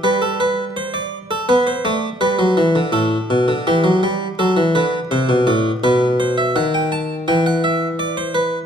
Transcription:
<<
  \new Staff \with { instrumentName = "Harpsichord" } { \time 4/4 \key a \minor \tempo 4 = 83 b'16 a'16 b'8 c''16 d''8 a'16 b'16 c''16 d''8 b'4 | a'4 g'4 a'8 b'8 c''8 d''8 | b'8 c''16 e''16 fis''16 g''16 a''8 g''16 fis''16 e''8 d''16 c''16 b'8 | }
  \new Staff \with { instrumentName = "Harpsichord" } { \clef bass \time 4/4 \key a \minor g2 b8 a8 g16 fis16 e16 d16 | a,8 b,16 d16 e16 fis16 g8 fis16 e16 d8 c16 b,16 a,8 | b,4 dis4 e2 | }
>>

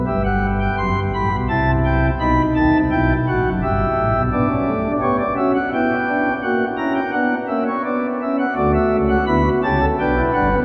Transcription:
<<
  \new Staff \with { instrumentName = "Pipe organ" } { \time 3/4 \key e \minor \tempo 4 = 85 << { e''16 fis''8 g''16 c'''8 b''8 a''8 g''8 | b''8 a''8 g''8 fis''8 e''4 | d''4 cis''16 d''16 e''16 fis''16 g''4 | fis''8 ais''16 g''16 fis''8 e''16 cis''16 d''8 e''16 fis''16 |
\key d \major d''16 e''8 fis''16 b''8 a''8 g''8 fis''8 | } \\ { g'2 e'4 | dis'4 e'8 fis'8 g'4 | b16 cis'8 d'16 g'8 fis'8 e'8 d'8 | fis'8 e'8 d'8 cis'8 r4 |
fis'4 e'16 fis'16 g'16 a'16 b'4 | } >> }
  \new Staff \with { instrumentName = "Pipe organ" } { \clef bass \time 3/4 \key e \minor << { r2. | r2. | d'8 a8 b8 cis'8 b4 | ais8 cis'8 b8 ais8 b8 cis'8 |
\key d \major a4 b8 cis'8 d'16 e'16 d'16 b16 | } \\ { <g,, g,>4 <fis,, fis,>16 <g,, g,>16 <a,, a,>16 <b,, b,>16 <c, c>4 | <b,, b,>8 <dis, dis>16 <c, c>16 <b,, b,>8 <a,, a,>16 <fis,, fis,>16 <g,, g,>8 <a,, a,>16 <b,, b,>16 | r2. | r2. |
<d, d>8 <cis, cis>8 <d, d>8 <cis, cis>8 <b,, b,>8 <g,, g,>8 | } >> }
>>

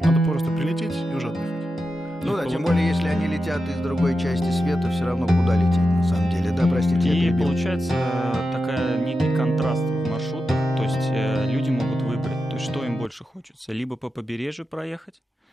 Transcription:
\new Staff \with { instrumentName = "Steel-string acoustic guitar" } { \time 6/8 \key f \minor \tempo 4. = 46 fes8 aes8 des'8 aes8 aes'8 des'8 | <f, g'>8 aes8 c'8 f8 g'8 c'8 | <f, g'>8 aes8 c'8 f8 g'8 c'8 | <c g'>8 c'8 ees'8 ees8 g'8 ees'8 |
<c g'>8 c'8 ees'8 ees8 g'8 ees'8 | }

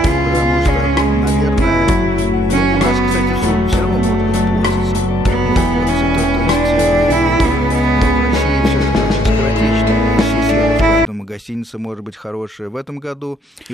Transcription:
<<
  \new Staff \with { instrumentName = "Cello" } { \time 6/8 \key a \major \tempo 4. = 65 eis'4 cis'8 gis4 e'8~ | e'8 r8 cis'8 b4 a8 | a2 r8 b8~ | b8 cis'4 d'4 e'8 |
b8 b4 cis'4 r8 | r8 a8 b8 cis'8 d'8 e'8 | }
  \new Staff \with { instrumentName = "Clean electric guitar" } { \time 6/8 \key a \major <cis eis b cis' gis'>16 <b gis'>8 <b cis' gis'>16 <eis b cis' gis'>8 <cis eis b cis' gis'>16 <b cis' gis'>8 <b cis' gis'>16 <eis b cis' gis'>8 | <fis, cis e a cis' fis'>16 <e a cis' fis'>8 <e a cis' fis'>16 <e a cis' fis'>8 <fis, cis e a cis' fis'>16 <e a cis' fis'>8 <e a cis' fis'>16 <e a cis' fis'>8 | <fis b d' a'>16 <b d' a'>8 <b d' a'>16 <fis b d' a'>8 <fis b d' a'>16 <b d' a'>8 <b d' a'>16 <fis b d' a'>8 | <e b d' g'>16 <b d' g'>8 <b d' g'>16 <e b g'>8 <e b d' g'>16 <b g'>8 <b d' g'>16 <e b d' g'>8 |
<cis eis b cis' gis'>16 <b cis' gis'>8 <b cis' gis'>16 <eis b cis' gis'>8 <cis eis b cis' gis'>16 <b cis' gis'>8 <b cis' gis'>16 <eis b cis' gis'>8 | <a cis' e' gis'>16 <cis' e' gis'>8 <cis' e' gis'>16 <a cis' e' gis'>8 <a cis' e' gis'>16 <cis' e' gis'>8 <cis' e' gis'>16 <a cis' e' gis'>8 | }
  \new Staff \with { instrumentName = "Grand piano" } { \clef bass \time 6/8 \key a \major cis8 cis8 cis8 cis8 cis8 cis8 | fis8 fis8 fis8 fis8 fis8 fis8 | fis8 fis8 fis8 fis8 fis8 fis8 | e8 e8 e8 e8 e8 e8 |
cis8 gis8 cis8 gis8 cis8 gis8 | a8 e'8 a8 e'8 a8 e'8 | }
  \new Staff \with { instrumentName = "Fingered electric bass" } { \clef bass \time 6/8 \key a \major cis,2~ cis,8 eis,,8 | fis,,2~ fis,,8 e,,8 | fis,,2~ fis,,8 fis,,8 | e,,2~ e,,8 b,,8 |
cis,2~ cis,8 gis,,8 | a,,2~ a,,8 gis,,8 | }
  \new DrumStaff \with { instrumentName = "Drums" } \drummode { \time 6/8 <hh bd>8 hh8 <hh bd>8 <hh ss>8 hh8 <hh bd>8 | <hh bd>8 hh8 hh8 <hh ss>8 hh8 hh8 | <hh bd>8 hh8 hh8 <hh ss>8 hh8 <hh bd>8 | <hh bd>8 hh8 hh8 <hh ss>8 hh8 hh8 |
<hh bd>8 hh8 <hh bd>8 sn8 sn16 sn16 sn16 sn16 | <cymc bd>8 cymr8 cymr8 <cymr sn>8 cymr8 <bd cymr>8 | }
>>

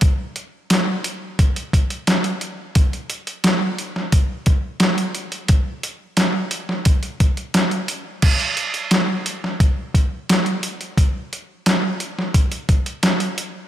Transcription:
\new DrumStaff \with { instrumentName = "Drums" } \drummode { \time 4/4 \tempo 4 = 88 <hh bd>8 hh8 <hh sn>8 hh8 <hh bd>16 hh16 <hh bd>16 hh16 <hh sn>16 hh16 hh8 | <hh bd>16 hh16 hh16 hh16 <hh sn>8 hh16 sn16 <hh bd>8 <hh bd>8 <hh sn>16 hh16 hh16 hh16 | <hh bd>8 hh8 <hh sn>8 hh16 sn16 <hh bd>16 hh16 <hh bd>16 hh16 <hh sn>16 hh16 hh8 | <cymc bd>16 hh16 hh16 hh16 <hh sn>8 hh16 sn16 <hh bd>8 <hh bd>8 <hh sn>16 hh16 hh16 hh16 |
<hh bd>8 hh8 <hh sn>8 hh16 sn16 <hh bd>16 hh16 <hh bd>16 hh16 <hh sn>16 hh16 hh8 | }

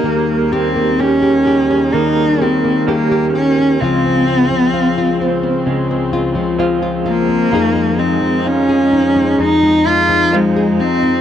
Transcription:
<<
  \new Staff \with { instrumentName = "Nylon-string guitar" } { \time 4/4 \key ees \mixolydian \tempo 4 = 64 << { r8 g'8 g'16 g'16 g'16 des'8 r16 g'8 g'16 g'16 g'16 des'16 | <f c' f'>16 c'16 f'8 f'16 f'16 f'16 c'8 c'16 f'8 f'16 f'16 f'16 c'16 | <f aes ees' aes'>16 aes16 ees'8 ees'16 aes'16 ees'16 aes8 aes16 ees'8 ees'16 aes'16 ees'16 aes16 | } \\ { ees8. bes4~ bes16 ees8. bes4~ bes16 | des8. f4~ f16 des8. f4~ f16 | f,8. f4~ f16 f,8. f4~ f16 | } >> }
  \new Staff \with { instrumentName = "Cello" } { \time 4/4 \key ees \mixolydian bes8 c'8 des'4 ees'8 c'8 bes8 des'8 | c'2 r4. bes8~ | bes8 c'8 des'4 ees'8 f'8 aes8 c'8 | }
  \new Staff \with { instrumentName = "Clean electric guitar" } { \time 4/4 \key ees \mixolydian <bes g'>8 bes8 g'4 bes4 <bes des' g'>4 | <aes f'>8 aes8 f'8 c'8 aes4 <aes c' f'>4 | <ees f'>8 aes8 f'4 aes4 <aes c' f'>4 | }
  \new Staff \with { instrumentName = "String section" } { \clef bass \time 4/4 \key ees \mixolydian <ees, des ees g>1 | <des, des f c'>1 | <f, aes ees'>1 | }
>>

